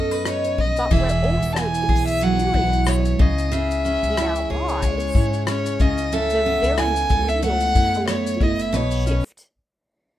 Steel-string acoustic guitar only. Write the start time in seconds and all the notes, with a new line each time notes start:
Already playing: B2 C#4 D#4 A4
0.11 B4
0.25 D#4
0.58 B4
0.91 E3 G#4
1.24 B3
1.56 E4
1.89 G#4
2.22 F#3
2.54 E4
2.87 B3
3.19 C#3
3.52 C#3 G#4
3.85 C#4
4.17 E4
4.50 G#4
4.83 G#3
5.15 E4
5.48 C#4
5.80 C#3
6.13 C#3 A4
6.46 B3
6.78 E4
7.11 A4
7.43 A3
7.75 E4
8.08 B3
8.41 E4
8.73 B2 B4
9.06 C#4